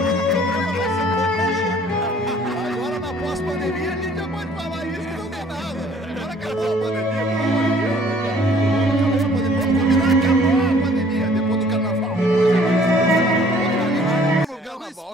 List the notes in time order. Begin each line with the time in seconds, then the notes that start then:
Already playing: F#2 A3 C#4 C#5
0.09 F#3 A3
0.33 A3 C#4 B4
0.58 F#3 A3
0.82 A3 C#4 A4
1.09 F#3 A3
1.33 A3 C#4
1.59 F#3 A3
1.86 B2 B3 D#4 G#4
2.16 A3 F#4
2.44 B3 D#4 F#4
2.73 A3 F#4
3.03 E2 E3 C#4 F#4
3.32 A3 E4
3.59 E3 C#4
3.88 A3 E4
4.17 E3 C#4 E4
4.45 A3 E4
4.72 E3 C#4
5.01 A3 E4
5.28 E3 B3
5.58 G#3 E4
5.83 E3 B3
6.09 G#3 E4
6.36 A2 A4
6.40 C#5
6.84 E4
7.37 C#4 E5
7.86 B3 F#4 D5
8.32 G#2 C#4 E4 C#5
8.82 D4
9.27 F#2 A3 C#5
9.31 C#4
9.75 B4
10.24 B3
10.71 A3
11.18 A2 C#5
12.14 B2 F#3 A4 D5
12.60 E4
13.05 G#3 C#5
13.52 F#4
13.76 D4
13.96 D3 F#3 E4 B4